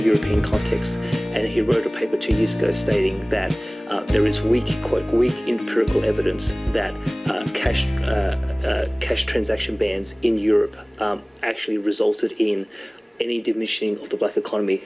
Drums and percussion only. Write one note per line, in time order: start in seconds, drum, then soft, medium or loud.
0.14 snare medium
0.34 floor tom loud
0.53 kick loud
0.53 crash medium
1.12 snare medium
1.12 closed hi-hat medium
1.71 snare medium
1.71 closed hi-hat medium
2.30 kick loud
2.30 closed hi-hat medium
2.91 snare medium
2.91 closed hi-hat medium
3.50 snare medium
3.50 closed hi-hat medium
4.10 kick loud
4.10 closed hi-hat medium
4.70 snare medium
4.70 closed hi-hat medium
5.28 snare medium
5.28 closed hi-hat medium
5.88 kick loud
5.88 closed hi-hat medium
6.47 kick medium
6.67 kick soft
7.06 snare medium
7.26 snare medium
7.46 snare medium
7.66 kick medium
7.66 ride medium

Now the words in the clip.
European context, and he wrote a paper two years ago stating that uh, there is weak, quote, weak empirical evidence that uh, cash, uh, cash transaction bans in Europe um, actually resulted in any diminishing of the black economy.